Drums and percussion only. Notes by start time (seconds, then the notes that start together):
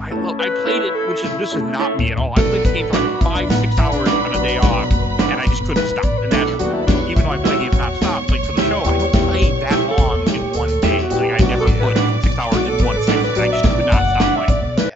1.24 snare
1.99 floor tom
2.18 floor tom
2.36 kick, snare, crash
2.65 kick, closed hi-hat
2.93 snare, closed hi-hat
3.21 kick, closed hi-hat
3.50 snare, closed hi-hat
3.77 kick, closed hi-hat
3.92 closed hi-hat
4.05 snare, closed hi-hat
4.34 closed hi-hat
4.48 closed hi-hat
4.62 kick, snare, closed hi-hat
4.91 kick, closed hi-hat
5.19 snare, closed hi-hat
5.47 kick, closed hi-hat
5.76 snare, closed hi-hat
6.03 kick, closed hi-hat
6.31 snare, closed hi-hat
6.46 snare
6.59 closed hi-hat
6.88 kick, snare, closed hi-hat
7.17 kick, closed hi-hat
7.45 snare, closed hi-hat
7.73 kick, closed hi-hat
8.02 snare, closed hi-hat
8.28 kick, closed hi-hat
8.43 closed hi-hat
8.57 snare, closed hi-hat
8.85 closed hi-hat
8.99 closed hi-hat
9.13 kick, snare, closed hi-hat
9.42 kick, closed hi-hat
9.71 snare, closed hi-hat
9.98 kick, closed hi-hat
10.26 snare, closed hi-hat
10.53 closed hi-hat
10.68 closed hi-hat
10.82 snare, closed hi-hat
10.98 snare
11.10 closed hi-hat
11.39 kick, snare, closed hi-hat
11.67 kick, closed hi-hat
11.96 snare, closed hi-hat
12.24 kick, closed hi-hat
12.52 snare, closed hi-hat
12.78 kick, closed hi-hat
13.07 snare, closed hi-hat
13.23 snare
13.35 closed hi-hat
13.63 kick, snare, closed hi-hat
13.92 kick, closed hi-hat
14.20 snare, closed hi-hat
14.48 kick, closed hi-hat
14.78 snare, closed hi-hat